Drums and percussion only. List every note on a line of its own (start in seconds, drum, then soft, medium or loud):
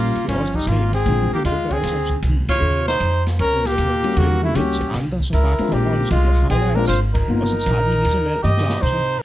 0.15 ride soft
0.28 kick soft
0.28 ride medium
0.54 kick soft
0.67 kick soft
0.67 hi-hat pedal soft
0.67 ride medium
0.93 ride soft
1.06 kick soft
1.06 ride soft
1.45 kick soft
1.45 hi-hat pedal soft
1.45 ride medium
1.70 kick medium
1.70 ride soft
1.83 snare soft
1.83 ride medium
2.10 kick soft
2.22 kick soft
2.22 hi-hat pedal soft
2.22 ride medium
2.48 kick medium
2.48 ride medium
2.88 snare soft
3.00 kick soft
3.00 hi-hat pedal soft
3.00 ride medium
3.26 snare soft
3.26 ride soft
3.39 kick soft
3.39 ride medium
3.65 snare soft
3.65 ride soft
3.78 kick soft
3.78 hi-hat pedal soft
3.78 ride medium
4.04 ride soft
4.16 ride medium
4.55 kick soft
4.55 hi-hat pedal medium
4.55 ride medium
4.81 kick medium
4.81 ride soft
4.94 kick soft
4.94 snare soft
4.94 ride medium
5.20 kick soft
5.33 kick soft
5.33 hi-hat pedal medium
5.33 ride medium
5.58 ride soft
5.72 kick soft
5.72 ride soft
6.10 kick soft
6.10 hi-hat pedal soft
6.10 ride medium
6.50 kick soft
6.50 ride medium
6.89 kick soft
6.89 hi-hat pedal soft
6.89 ride medium
7.15 kick medium
7.15 ride medium
7.66 kick soft
7.66 hi-hat pedal medium
7.66 ride medium
7.92 ride soft
8.05 kick soft
8.05 ride medium
8.44 hi-hat pedal soft
8.44 mid tom soft
8.57 snare medium
8.69 snare medium
8.83 kick medium
8.83 crash medium